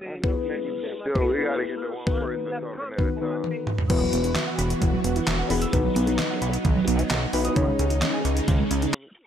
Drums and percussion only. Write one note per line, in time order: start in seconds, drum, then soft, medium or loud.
0.24 kick loud
1.15 kick loud
2.07 kick loud
2.99 kick loud
3.44 high tom medium
3.67 mid tom medium
3.78 floor tom medium
3.90 kick loud
3.90 closed hi-hat medium
3.90 crash loud
4.13 closed hi-hat medium
4.24 closed hi-hat soft
4.35 snare loud
4.35 clap medium
4.35 closed hi-hat medium
4.59 closed hi-hat medium
4.70 closed hi-hat medium
4.82 kick loud
4.82 closed hi-hat medium
5.04 closed hi-hat medium
5.16 closed hi-hat soft
5.27 snare loud
5.27 clap loud
5.27 closed hi-hat medium
5.50 open hi-hat medium
5.62 closed hi-hat medium
5.73 kick loud
5.73 closed hi-hat medium
5.96 closed hi-hat medium
6.07 closed hi-hat soft
6.19 snare loud
6.19 clap medium
6.19 closed hi-hat medium
6.42 closed hi-hat medium
6.53 closed hi-hat medium
6.65 kick loud
6.65 closed hi-hat medium
6.88 closed hi-hat medium
6.99 closed hi-hat medium
7.10 snare loud
7.10 clap loud
7.10 closed hi-hat medium
7.33 open hi-hat medium
7.45 closed hi-hat medium
7.56 kick loud
7.56 closed hi-hat medium
7.79 closed hi-hat medium
7.90 closed hi-hat soft
8.02 snare loud
8.02 clap medium
8.02 closed hi-hat medium
8.25 closed hi-hat medium
8.37 closed hi-hat medium
8.48 kick loud
8.48 closed hi-hat medium
8.71 closed hi-hat medium
8.82 closed hi-hat medium